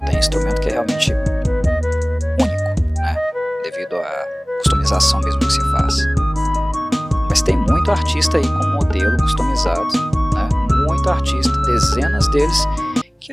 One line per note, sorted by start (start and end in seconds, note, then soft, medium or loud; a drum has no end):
0.00 0.12 C#2 loud
0.00 0.15 C#3 medium
0.00 0.13 G#3 medium
0.00 0.15 C#4 medium
0.00 0.15 C#5 loud
0.00 0.12 G#5 medium
0.12 0.67 G#1 loud
0.12 0.87 D#3 medium
0.12 0.30 D#5 loud
0.12 kick loud
0.12 closed hi-hat medium
0.32 0.68 D#4 medium
0.32 0.67 B4 medium
0.32 closed hi-hat soft
0.32 open hi-hat medium
0.41 closed hi-hat medium
0.51 1.46 D#5 medium
0.51 closed hi-hat medium
0.70 1.05 D#4 medium
0.70 0.87 C#5 medium
0.70 closed hi-hat medium
0.88 1.64 D#3 medium
0.88 1.06 D#5 medium
0.88 snare loud
0.88 closed hi-hat medium
1.07 1.26 G#1 loud
1.07 1.25 D#4 medium
1.07 1.43 C#5 medium
1.07 kick loud
1.07 closed hi-hat medium
1.26 1.44 G#1 loud
1.26 1.64 D#4 medium
1.26 kick medium
1.26 closed hi-hat medium
1.45 1.63 G#1 loud
1.45 1.64 B3 medium
1.45 1.63 B4 medium
1.45 kick loud
1.45 closed hi-hat medium
1.64 2.50 D#2 loud
1.64 1.81 D#5 loud
1.64 kick loud
1.64 closed hi-hat medium
1.82 2.18 B4 medium
1.82 closed hi-hat soft
1.92 closed hi-hat medium
2.02 closed hi-hat medium
2.21 2.38 C#5 medium
2.21 closed hi-hat medium
2.39 2.71 D#5 medium
2.39 snare loud
2.39 closed hi-hat medium
2.49 2.76 G2 loud
2.58 closed hi-hat medium
2.77 3.13 D#2 loud
2.77 kick medium
2.77 closed hi-hat medium
2.96 3.13 G5 medium
2.96 closed hi-hat medium
3.15 3.32 D#5 loud
3.34 3.69 B4 medium
3.71 3.89 C#5 medium
3.90 4.08 D#5 medium
4.10 4.45 C#5 medium
4.46 4.64 B4 medium
4.66 5.52 C#2 loud
4.66 5.40 C#3 medium
4.66 4.83 E6 loud
4.66 kick loud
4.66 closed hi-hat medium
4.85 5.21 C#4 medium
4.85 5.20 C#6 medium
4.85 closed hi-hat soft
4.94 closed hi-hat medium
5.03 5.98 C#5 loud
5.03 closed hi-hat medium
5.23 5.58 C#4 medium
5.23 5.40 D#6 medium
5.23 closed hi-hat medium
5.41 6.17 C#3 medium
5.41 5.94 E6 medium
5.41 snare loud
5.41 closed hi-hat medium
5.51 5.66 B1 loud
5.59 5.77 C#4 medium
5.59 closed hi-hat medium
5.65 5.78 C#2 loud
5.79 6.15 C#2 loud
5.79 6.17 C#4 medium
5.79 kick medium
5.79 closed hi-hat medium
5.89 cross-stick medium
5.98 6.17 G#3 medium
5.98 6.16 G#6 medium
5.98 closed hi-hat medium
6.16 6.71 G#1 loud
6.16 6.91 D#3 medium
6.16 6.34 D#6 loud
6.16 kick loud
6.16 closed hi-hat medium
6.35 6.72 D#4 medium
6.35 6.71 B5 medium
6.35 closed hi-hat soft
6.35 open hi-hat medium
6.45 closed hi-hat medium
6.54 7.49 D#5 loud
6.54 closed hi-hat medium
6.73 7.09 D#4 medium
6.73 6.91 C#6 medium
6.73 closed hi-hat medium
6.92 7.66 D#3 medium
6.92 7.10 D#6 medium
6.92 snare loud
6.92 closed hi-hat medium
7.11 7.29 G#1 loud
7.11 7.28 D#4 medium
7.11 7.47 C#6 medium
7.11 kick loud
7.11 closed hi-hat medium
7.30 7.48 G#1 loud
7.30 7.68 D#4 loud
7.30 kick medium
7.30 closed hi-hat medium
7.49 7.67 G#1 loud
7.49 7.68 B3 medium
7.49 7.66 B5 medium
7.49 kick loud
7.49 closed hi-hat medium
7.68 8.54 D#2 loud
7.68 8.42 D#3 loud
7.68 7.85 D#6 loud
7.68 kick loud
7.68 closed hi-hat medium
7.86 8.23 D#4 medium
7.86 8.22 B5 medium
7.86 closed hi-hat soft
7.96 closed hi-hat medium
8.05 9.00 D#5 medium
8.05 closed hi-hat medium
8.24 8.61 D#4 medium
8.24 8.42 C#6 medium
8.24 closed hi-hat medium
8.43 9.17 D#3 medium
8.43 8.75 D#6 medium
8.43 snare loud
8.43 closed hi-hat medium
8.53 8.80 G2 loud
8.62 8.80 D#4 medium
8.62 closed hi-hat medium
8.81 9.17 D#2 loud
8.81 9.19 D#4 medium
8.81 kick medium
8.81 closed hi-hat medium
8.90 cross-stick medium
9.00 9.19 A#3 medium
9.00 9.17 G6 medium
9.00 closed hi-hat medium
9.18 9.73 G#1 loud
9.18 9.93 D#3 loud
9.18 9.36 D#6 loud
9.18 kick loud
9.18 closed hi-hat medium
9.38 9.74 D#4 medium
9.38 9.73 B5 medium
9.38 open hi-hat medium
9.56 10.51 D#5 medium
9.56 closed hi-hat medium
9.66 cross-stick medium
9.75 10.12 D#4 medium
9.75 9.93 C#6 medium
9.75 closed hi-hat medium
9.94 10.70 D#3 medium
9.94 10.11 D#6 medium
9.94 snare loud
9.94 closed hi-hat medium
10.13 10.31 G#1 loud
10.13 10.31 D#4 medium
10.13 10.49 C#6 medium
10.13 kick loud
10.13 closed hi-hat medium
10.32 10.50 G#1 loud
10.32 10.70 D#4 loud
10.32 kick loud
10.32 closed hi-hat medium
10.50 10.69 G#1 loud
10.50 10.70 B3 medium
10.50 10.68 B5 medium
10.50 kick loud
10.50 closed hi-hat medium
10.69 11.56 C#2 loud
10.69 11.44 C#3 loud
10.69 10.87 E6 loud
10.69 kick loud
10.69 closed hi-hat medium
10.89 11.25 C#4 medium
10.89 11.24 C#6 medium
10.89 closed hi-hat soft
10.98 closed hi-hat medium
11.07 12.01 C#5 loud
11.07 closed hi-hat medium
11.26 11.61 C#4 medium
11.26 11.44 D#6 medium
11.26 closed hi-hat medium
11.45 12.21 C#3 medium
11.45 11.98 E6 medium
11.45 snare loud
11.45 closed hi-hat medium
11.55 11.70 B1 loud
11.63 11.81 C#4 medium
11.63 closed hi-hat medium
11.69 11.82 C#2 loud
11.83 12.19 C#2 loud
11.83 12.20 C#4 medium
11.83 kick medium
11.83 closed hi-hat medium
11.92 cross-stick medium
12.01 12.20 G#3 medium
12.01 12.19 G#6 medium
12.01 closed hi-hat medium
12.20 12.75 G#1 loud
12.20 12.95 D#3 medium
12.20 12.38 D#6 loud
12.20 kick loud
12.20 closed hi-hat medium
12.39 12.76 D#4 medium
12.39 12.75 B5 medium
12.39 closed hi-hat soft
12.39 open hi-hat medium
12.49 closed hi-hat medium
12.58 13.02 D#5 loud
12.58 closed hi-hat medium
12.77 13.02 D#4 medium
12.77 12.94 C#6 medium
12.77 closed hi-hat medium
12.96 13.02 D#3 medium
12.96 13.02 D#6 medium
12.96 snare loud
12.96 closed hi-hat medium